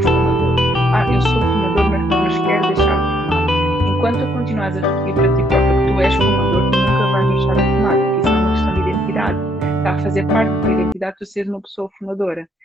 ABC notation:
X:1
M:4/4
L:1/16
Q:1/4=88
K:Em
V:1 name="Clean electric guitar"
A3 B G3 A3 G2 F3 F | G3 A B8- B2 z2 | G3 A B3 c4- c G4 | A12 z4 |]
V:2 name="Upright piano"
[G,EFB]6 z6 [G,EFd]2 [G,EFB]2 | [B,DGd]6 z6 [B,DGd]2 [B,DGe]2 | [CDGd]6 z6 [CDGd]2 [CDGd]2 | [A,DFd]6 z6 [A,DFd]2 [A,DFd]2 |]
V:3 name="Nylon-string guitar"
E,6 B,2 E,6 G2 | [D,G]6 B,2 D,6 G2 | [C,G]4 G,2 C2 C,4 G,2 G2 | [D,A]4 A,2 D2 D,4 A,2 A2 |]
V:4 name="Upright bass" clef=bass
E,,,2 E,,,2 B,,,2 B,,,2 E,,2 D,,4 z2 | D,,3 E,,3 F,,8 B,,,2 | C,,2 C,,2 G,,,2 C,,2 C,2 C,,4 z2 | D,,3 E,,3 F,,8 D,,2 |]